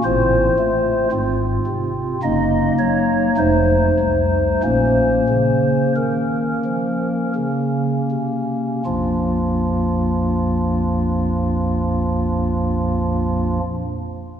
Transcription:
0.04 A1 A2 C4 F4 C5
0.59 A3
1.12 G#1 G#2 C4 F4
1.67 C3
2.23 F#1 F#2 A#3 D#4 D#5
2.79 F#3 C#5
3.37 F1 F2 A3 D#4 C5
4.00 C2
4.63 A#1 A#2 A#3 C#4 C5
5.29 C#3
5.96 D#3 A#4
6.65 F3
7.36 C#3
8.11 C3
8.85 A#1 F2 F3 A#3 D4 F4

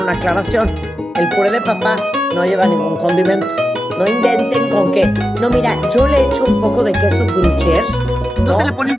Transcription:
Already playing: D#4 G#4 B4
0.00 A#4
0.12 G#1 B3 G#4
0.22 G#4
0.28 D#4 G#4 B4
0.37 G#4
0.45 D#2 D#4 G#4 B4
0.53 G#4
0.60 D#3 G#4
0.64 D#2 G#4
0.76 G#4
0.82 D#4 G#4 B4
0.98 D#4 G#4 B4
1.15 B3 G#5
1.31 G#4 B4 D#5 F#5
1.48 G#4 B4 D#5 E5
1.65 F#3 D#5
1.80 G#4 B4 D#5
1.97 G#4 B4 D#5
2.13 C#4 C#5
2.30 B4 C#5 E5
2.47 A#4 B4 C#5 E5
2.62 G#3 B4
2.79 B4 C#5 E5
2.94 B4 C#5 E5
3.09 E3 G#5
3.25 E4 G#4 B4 F#5
3.41 E4 G#4 B4 E5
3.57 B2 D#5
3.74 E4 G#4 B4
3.89 E4 G#4 B4 D#5
4.05 F#3 C#5
4.21 C#4 F#4 A#4 F#5
4.37 C#4 F#4 A#4 D#5
4.54 C#3 C#5
4.69 C#4 F#4 A#4
4.85 C#4 F#4 A#4
5.02 G#1 G#3 G#5
5.15 F#4 G#4 B4 G#5
5.20 F#5
5.35 F#4 G#4 B4 E5
5.50 D#2 D#3 D#5
5.67 F#4 G#4 B4
5.82 F#4 G#4 B4 D#5
5.98 C#2 C#3 C#5
6.16 C#4 F4 G#4 B4
6.31 C#4 F4 G#4 A#4
6.45 G#1 G#3 B4
6.63 C#4 F4 G#4
6.78 C#4 F4 G#4
6.94 F#2 F#3 G#5
7.11 E4 F#4 A#4 F#5
7.23 E4 F#4 A#4
7.28 E5
7.42 C#2 C#3 D#5
7.57 E4 F#4 A#4 C#5
7.73 E4 F#4 A#4 C#5
7.88 B1 B3
7.93 B4
8.00 B4
8.05 F#4 B4 D#5
8.16 B4
8.21 F#4 B4 D#5
8.30 B4
8.36 F#2 F#3 B4
8.46 B4
8.54 F#4 B4 D#5
8.70 F#4 B4 D#5
8.85 B3 F#5

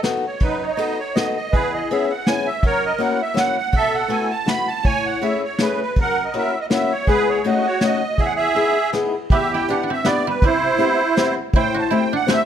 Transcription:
0.03 B3 D#4 F#4 A4, snare, ride
0.27 C#5
0.40 F#2 D#4 B4, kick, ride
0.62 C#5
0.67 C#5 D#5
0.76 B3 D#4 F#4 A4 D#5, ride
0.99 C#5
1.15 B3 D#4 F#4 A4 D#5, snare, ride
1.36 D#5
1.52 E2 G#4 B4, kick, ride
1.74 D#5
1.90 B3 C#4 E4 G#4 E5, ride
2.11 F#5
2.27 B3 C#4 E4 G#4 G#5, snare, ride
2.47 E5
2.63 F#2 A#4 C#5, kick, ride
2.86 D#5
2.98 A#3 C#4 E4 F#4 F#5, ride
3.22 E5
3.34 A#3 C#4 E4 F#4, snare, ride
3.38 F#5
3.58 F#5
3.72 B2 A4, kick, ride
3.77 E5
3.95 F#5
4.08 A3 B3 E4 F#4 G#5, ride
4.31 A5
4.46 A3 B3 E4 F#4 B5, snare, ride
4.67 A5
4.83 A2 C#5 G#5, kick, ride
5.06 F#5
5.21 A3 C#4 E4 G#4 E5, ride
5.44 C#5
5.59 A3 C#4 E4 G#4 B4, snare, ride
5.82 B4
5.96 F#2, kick, ride
6.01 A#4 F#5
6.25 D#5
6.33 A#3 C#4 E4 F#4, ride
6.38 E5
6.61 D#5
6.70 A#3 C#4 E4 F#4 E5, snare, ride
6.92 C#5
7.07 G#3 B3 E4 G#4 B4, kick, ride
7.29 C#5
7.44 A3 C#4 D#4 F#4 D#5, ride
7.67 C#5
7.81 A3 C#4 D#4 F#4 D#5, snare, ride
8.18 E2 G#4 E5, kick, ride
8.26 F#5
8.35 G#4 E5
8.55 B3 D#4 E4 G#4, ride
8.93 B3 D#4 E4 G#4, snare, ride
9.30 E2 B3 G4 E5, kick, closed hi-hat
9.53 E4 G5
9.68 B3 D4 E4 G4 F#5, closed hi-hat
9.83 D4 F#5
9.90 C4 E5
10.05 B3 D4 E4 G4 D5, snare, closed hi-hat
10.27 G3 B4
10.42 C3 G3 E4 C5, kick, closed hi-hat
10.78 B3 C4 E4 G4, closed hi-hat
11.17 B3 C4 E4 G4, snare, closed hi-hat
11.53 A2 E4 C5, kick, closed hi-hat
11.58 G5
11.74 F#4
11.78 A5
11.91 A3 C4 E4 G4, closed hi-hat
11.95 G5
12.13 D4 F#5
12.27 A3 C4 E4 G4, snare, closed hi-hat
12.33 E5

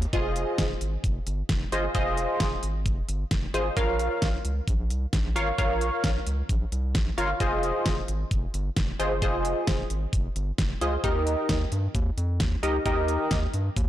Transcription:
0.02 closed hi-hat
0.13 F1 F4 G#4 C5 D#5, kick, closed hi-hat
0.36 closed hi-hat
0.58 F1, kick, snare, closed hi-hat
0.81 G#1, closed hi-hat
1.04 F1, kick, closed hi-hat
1.27 G1, closed hi-hat
1.49 F1, kick, snare, closed hi-hat
1.72 G1 F4 G#4 C5 D#5, closed hi-hat
1.95 F1 F4 G#4 C5 D#5, kick, closed hi-hat
2.17 closed hi-hat
2.40 F1, kick, snare, closed hi-hat
2.63 G#1, closed hi-hat
2.86 F1, kick, closed hi-hat
3.09 G1, closed hi-hat
3.31 F1, kick, snare, closed hi-hat
3.54 G#1 F4 G#4 C5 D#5, closed hi-hat
3.77 A#1 F4 A#4 C#5 F5, kick, closed hi-hat
3.99 closed hi-hat
4.22 A#1, kick, snare, closed hi-hat
4.45 C#2, closed hi-hat
4.68 A#1, kick, closed hi-hat
4.90 C2, closed hi-hat
5.13 A#1, kick, snare, closed hi-hat
5.36 G#1 F4 A#4 C#5 F5, closed hi-hat
5.58 A#1 F4 A#4 C#5 F5, kick, closed hi-hat
5.81 closed hi-hat
6.04 A#1, kick, snare, closed hi-hat
6.27 C#2, closed hi-hat
6.49 A#1, kick, closed hi-hat
6.72 C2, closed hi-hat
6.95 A#1, kick, snare, closed hi-hat
7.18 G1 F4 A#4 C#5 F5, closed hi-hat
7.40 F1 F4 G#4 C5 D#5, kick, closed hi-hat
7.63 closed hi-hat
7.86 F1, kick, snare, closed hi-hat
8.08 G#1, closed hi-hat
8.31 F1, kick, closed hi-hat
8.54 G1, closed hi-hat
8.77 F1, kick, snare, closed hi-hat
8.99 G1 F4 G#4 C5 D#5, closed hi-hat
9.22 F1 F4 G#4 C5 D#5, kick, closed hi-hat
9.45 closed hi-hat
9.67 F1, kick, snare, closed hi-hat
9.90 G#1, closed hi-hat
10.13 F1, kick, closed hi-hat
10.36 G1, closed hi-hat
10.58 F1, kick, snare, closed hi-hat
10.81 C#2 F4 G#4 C5 D#5, closed hi-hat
11.04 D#2 D#4 G4 A#4 D#5, kick, closed hi-hat
11.27 closed hi-hat
11.49 D#2, kick, snare, closed hi-hat
11.72 G2, closed hi-hat
11.95 D#2, kick, closed hi-hat
12.17 F2, closed hi-hat
12.40 D#2, kick, snare, closed hi-hat
12.63 C#2 D#4 G4 A#4 D#5, closed hi-hat
12.86 D#2 D#4 G4 A#4 D#5, kick, closed hi-hat
13.08 closed hi-hat
13.31 D#2, kick, snare, closed hi-hat
13.54 G2, closed hi-hat
13.77 D#2, kick, closed hi-hat

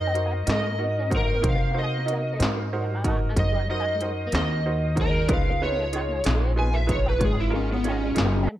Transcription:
Already playing: F#2 D#5
0.14 D#4 F#4 A#4 C5, closed hi-hat
0.47 G#2 D#4 F#4 A#4 D#5, snare, closed hi-hat
0.51 D#5
0.79 D#4 F#4 A#4 D#5
1.10 D#4 F#4 A#4 C5, kick, closed hi-hat
1.16 A#4
1.42 C3 D#4 F#4 A#4 C5, kick, closed hi-hat
1.49 F5
1.74 D#4 F#4 A#4 C5
1.79 D#5
2.06 D#4 F#4 A#4 D#5, closed hi-hat
2.39 G#2 D#4 F#4 A#4 C5, snare, closed hi-hat
2.73 D#4 F#4 A#4 C5
3.04 D#4 F#4 A#4 D#5, kick, closed hi-hat
3.36 F#2 D#4 F#4 A#4 C5 D#5, kick, closed hi-hat
3.70 D#4 F#4 A#4 C5 D#5
4.01 D#4 F#4 A#4 C5, closed hi-hat
4.32 D#2 D#4 F#4 A#4 C5 D#5, snare, closed hi-hat
4.66 D#4 F#4 A#4 C5
4.95 D#4 F#4 A#4 C5, kick, closed hi-hat
5.01 A#4
5.28 C#2 D#4 F4 G#4 B4, kick, closed hi-hat
5.33 F5
5.62 D#4 F4 G#4 B4 C#5
5.93 D#4 F4 G#4 C#5, closed hi-hat
6.24 A#1 D#4 F4 G#4 C#5, snare, closed hi-hat
6.56 D#4 F4 G#4 B4 G#5
6.74 E5
6.87 D#4 F4 G#4 B4, kick, closed hi-hat
6.91 C#5
7.09 B4
7.18 G#1 D#4 F4 G#4 C#5, kick, closed hi-hat
7.25 G#4
7.40 E4
7.50 D#4 F4 G#4 A#4
7.55 C#4
7.72 B3
7.84 D#4 F4 G#4 C#5, closed hi-hat
7.89 C#4
8.14 F#1 D#4 F4 G#4 A#4, snare, closed hi-hat

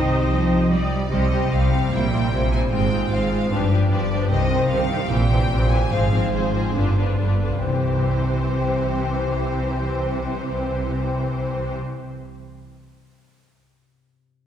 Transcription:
Already playing: C2 C3 D#3 C4 D#4 G4 C5 D#5
0.30 F3
0.71 G3 D5
1.11 C2 C3 G3 C4 G4 C5 D#5
1.31 G3 C4 G4 C5
1.52 C2 C3 G3 C4 G4 C5 F5
1.72 G3 C4 G4 C5
1.92 A#1 A#2 G3 C4 E4 C5 G5
2.12 G3 C4 E4 C5
2.32 A#1 A#2 G3 C4 E4 G4 C5
2.51 G3 C4 E4 C5 G#5
2.71 G#1 G#2 G#3 C4 F4 C5 G5
2.91 G#3 C4 F4 C5
3.11 G#1 G#2 G#3 C4 F4 C5 F5
3.32 G#3 C4 F4 C5
3.51 G1 G2 F3 D4 G4 B4
3.71 F3 D4 G4 B4
3.90 G1 G2 F3 D4 G4 B4 D5
4.11 F3 D4 G4 B4
4.31 C2 C3 D#3 C4 G4 C5 D#5
4.51 D#3 C4 G4 C5
4.69 C2 C3 D#3 C4 G4 C5 F5
4.90 D#3 C4 G4 C5
5.09 A#1 A#2 E3 C4 G4 C5 G5
5.29 E3 C4 G4 C5
5.50 A#1 A#2 E3 C4 G4 C5
5.70 E3 C4 G4 C5 G#5
5.90 G#1 G#2 F3 C4 G#4 C5 F5
6.11 F3 C4 G#4 C5
6.32 G#1 G#2 F3 C4 G#4 C5
6.53 F3 C4 G#4 C5
6.75 G1 G2 D3 D4 F4 B4
6.97 D3 B3 D4 F4 B4
7.18 G1 G2 D3 D4 F4 B4 D5
7.42 D3 B3 D4 F4 B4
7.64 C2 C3 E3 C4 G4 C5
7.72 C4
7.79 G4
7.86 E5
7.93 G5

